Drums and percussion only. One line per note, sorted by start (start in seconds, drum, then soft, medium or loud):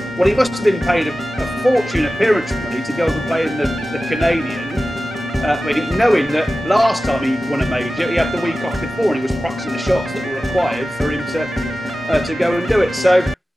0.15 snare soft
0.25 concert bass drum medium
0.25 snare medium
0.34 snare soft
0.44 snare medium
0.53 snare soft
0.63 snare medium
0.82 concert bass drum soft
0.82 snare medium
1.00 snare medium
1.19 snare medium
1.38 concert bass drum soft
1.38 snare medium
1.57 snare medium
1.76 snare medium
1.95 concert bass drum medium
1.95 snare medium
2.14 snare soft
2.23 snare medium
2.42 snare soft
2.51 concert bass drum medium
2.51 snare loud
2.61 snare soft
2.70 snare medium
2.80 snare soft
2.89 snare medium
3.08 concert bass drum medium
3.08 snare loud
3.26 snare medium
3.46 snare medium
3.64 concert bass drum medium
3.64 snare loud
3.83 snare medium
4.02 snare medium
4.21 concert bass drum medium
4.21 snare medium
4.40 snare soft
4.49 snare medium
4.68 snare soft
4.77 concert bass drum medium
4.77 snare loud
4.87 snare soft
4.96 snare medium
5.06 snare soft
5.15 snare medium
5.34 concert bass drum medium
5.34 snare loud
5.53 snare medium
5.72 snare medium
5.91 concert bass drum medium
5.91 snare medium
6.10 snare medium
6.29 snare medium
6.48 concert bass drum medium
6.48 snare medium
6.67 snare soft
6.76 snare medium
6.95 snare soft
7.04 concert bass drum soft
7.04 snare loud
7.14 snare soft
7.23 snare medium
7.33 snare soft
7.42 snare medium
7.61 concert bass drum medium
7.61 snare loud
7.80 snare medium
7.98 snare medium
8.17 concert bass drum soft
8.17 snare medium
8.36 snare medium
8.55 snare medium
8.73 concert bass drum medium
8.73 snare loud
8.92 snare soft
9.02 snare medium
9.21 snare soft
9.30 concert bass drum medium
9.30 snare loud
9.39 snare soft
9.49 snare medium
9.59 snare soft
9.68 snare medium
9.86 concert bass drum medium
9.86 snare medium
10.15 snare medium
10.34 snare soft
10.43 concert bass drum medium
10.43 snare medium
10.62 snare soft
10.71 snare medium
10.91 snare soft
11.00 concert bass drum medium
11.00 snare loud
11.19 snare soft
11.28 snare medium
11.47 snare soft
11.56 concert bass drum medium
11.56 snare medium
11.75 snare soft
11.85 snare medium
12.04 snare soft
12.13 concert bass drum medium
12.13 snare medium
12.41 snare medium
12.60 snare soft
12.69 concert bass drum medium
12.69 snare loud
12.88 snare soft
12.97 snare medium
13.26 concert bass drum medium
13.26 snare medium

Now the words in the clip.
Well, he must have been paid a, a fortune appearance money to go and play in the, the Canadian, uh, knowing that last time he won a major, he had the week off before and he was practicing the shots that were required for him to uh, to go and do it. So